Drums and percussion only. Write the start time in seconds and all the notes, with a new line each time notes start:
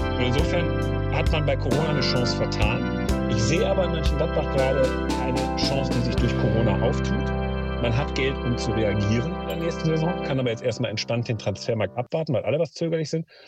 0.38 kick, closed hi-hat
0.82 closed hi-hat
1.26 kick, closed hi-hat
1.71 snare, closed hi-hat
2.16 closed hi-hat
2.62 kick, closed hi-hat
3.09 kick, closed hi-hat
3.56 closed hi-hat
4.06 kick, closed hi-hat
4.57 snare
4.83 snare
5.09 snare
5.36 snare
5.63 snare
5.91 snare
6.18 kick, crash